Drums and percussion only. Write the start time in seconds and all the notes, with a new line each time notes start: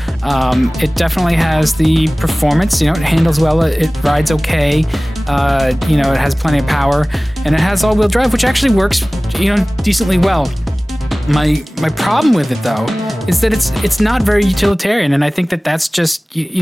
0.08 kick, closed hi-hat, open hi-hat, mid tom
0.19 closed hi-hat
0.30 closed hi-hat, open hi-hat
0.41 snare, closed hi-hat
0.52 kick, snare, closed hi-hat
0.63 closed hi-hat
0.74 closed hi-hat, open hi-hat, mid tom
0.86 open hi-hat
0.96 kick, closed hi-hat
1.08 closed hi-hat
1.18 closed hi-hat, open hi-hat
1.30 closed hi-hat
1.40 kick, snare, closed hi-hat, mid tom
1.52 closed hi-hat
1.62 closed hi-hat, open hi-hat
1.74 closed hi-hat
1.85 kick, closed hi-hat
1.96 snare, open hi-hat
2.07 closed hi-hat, open hi-hat, mid tom
2.18 closed hi-hat
2.28 kick, snare, closed hi-hat
2.40 snare, closed hi-hat
2.51 closed hi-hat, open hi-hat
2.62 closed hi-hat
2.73 kick, closed hi-hat, mid tom
2.84 closed hi-hat
2.95 closed hi-hat, open hi-hat
3.06 closed hi-hat
3.17 kick, snare, closed hi-hat
3.29 snare, closed hi-hat
3.39 closed hi-hat, open hi-hat, mid tom
3.51 closed hi-hat
3.61 kick, closed hi-hat, open hi-hat
3.72 closed hi-hat
3.83 closed hi-hat, open hi-hat
3.95 snare, closed hi-hat
4.05 kick, snare, closed hi-hat, mid tom
4.16 closed hi-hat
4.27 closed hi-hat, open hi-hat
4.39 open hi-hat
4.49 kick, closed hi-hat
4.61 closed hi-hat
4.72 closed hi-hat, open hi-hat, mid tom
4.83 closed hi-hat
4.94 kick, snare, closed hi-hat
5.05 closed hi-hat
5.15 closed hi-hat, open hi-hat
5.27 closed hi-hat
5.38 kick, closed hi-hat, mid tom
5.49 snare, open hi-hat
5.60 closed hi-hat, open hi-hat
5.71 closed hi-hat
5.81 kick, snare, closed hi-hat
5.93 closed hi-hat
6.04 closed hi-hat, open hi-hat, mid tom
6.15 closed hi-hat
6.26 kick, closed hi-hat
6.37 closed hi-hat
6.48 closed hi-hat, open hi-hat, mid tom
6.59 closed hi-hat
6.70 kick, snare, closed hi-hat
6.81 snare, closed hi-hat
6.92 closed hi-hat, open hi-hat
7.04 closed hi-hat
7.14 kick, closed hi-hat, open hi-hat, mid tom
7.25 closed hi-hat
7.36 closed hi-hat, open hi-hat
7.48 snare, closed hi-hat
7.58 kick, snare, closed hi-hat
7.69 closed hi-hat
7.80 closed hi-hat, open hi-hat, mid tom
7.92 open hi-hat
8.02 kick, closed hi-hat
8.14 closed hi-hat
8.24 closed hi-hat, open hi-hat
8.36 closed hi-hat
8.46 kick, snare, closed hi-hat, mid tom
8.58 closed hi-hat
8.68 closed hi-hat, open hi-hat
8.80 closed hi-hat
8.91 kick, closed hi-hat
9.02 snare, open hi-hat
9.13 closed hi-hat, open hi-hat, mid tom
9.24 closed hi-hat
9.35 kick, snare, closed hi-hat
9.46 snare, closed hi-hat
9.57 closed hi-hat, open hi-hat
9.68 closed hi-hat
9.78 kick, closed hi-hat, mid tom
9.90 closed hi-hat
10.01 closed hi-hat, open hi-hat
10.12 closed hi-hat
10.23 kick, snare, closed hi-hat
10.34 snare, closed hi-hat
10.45 closed hi-hat, open hi-hat, mid tom
10.56 closed hi-hat
10.67 kick, closed hi-hat, open hi-hat
10.78 closed hi-hat
10.89 closed hi-hat, open hi-hat
11.00 snare, closed hi-hat
11.11 kick, snare, closed hi-hat, mid tom
11.23 closed hi-hat
11.33 closed hi-hat, open hi-hat
11.45 open hi-hat
11.55 closed hi-hat
11.67 closed hi-hat
11.77 closed hi-hat, open hi-hat, mid tom
11.89 closed hi-hat
11.99 snare, closed hi-hat
12.11 closed hi-hat
12.22 snare, closed hi-hat, open hi-hat
12.33 snare, closed hi-hat
12.43 snare, closed hi-hat, mid tom
12.55 snare, closed hi-hat, open hi-hat
12.65 closed hi-hat, open hi-hat
12.77 closed hi-hat
12.87 snare, closed hi-hat, high tom
12.99 closed hi-hat, high tom
13.09 closed hi-hat, open hi-hat, mid tom
13.21 closed hi-hat, mid tom
13.32 kick, closed hi-hat, shaker
13.43 closed hi-hat, shaker
13.54 closed hi-hat, open hi-hat, mid tom, shaker
13.65 closed hi-hat, shaker
13.76 kick, snare, closed hi-hat, shaker
13.87 snare, closed hi-hat, shaker
13.98 closed hi-hat, open hi-hat, shaker
14.09 closed hi-hat, shaker
14.20 kick, closed hi-hat, open hi-hat, mid tom, shaker
14.31 closed hi-hat, shaker
14.42 closed hi-hat, open hi-hat, shaker
14.53 snare, closed hi-hat, shaker
14.64 kick, snare, closed hi-hat, shaker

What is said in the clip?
Um, it definitely has the performance. You know, it handles well. It, it rides okay. Uh, you know, it has plenty of power, and it has all-wheel drive, which actually works. You know, decently well. My my problem with it though is that it's it's not very utilitarian, and I think that that's just you, you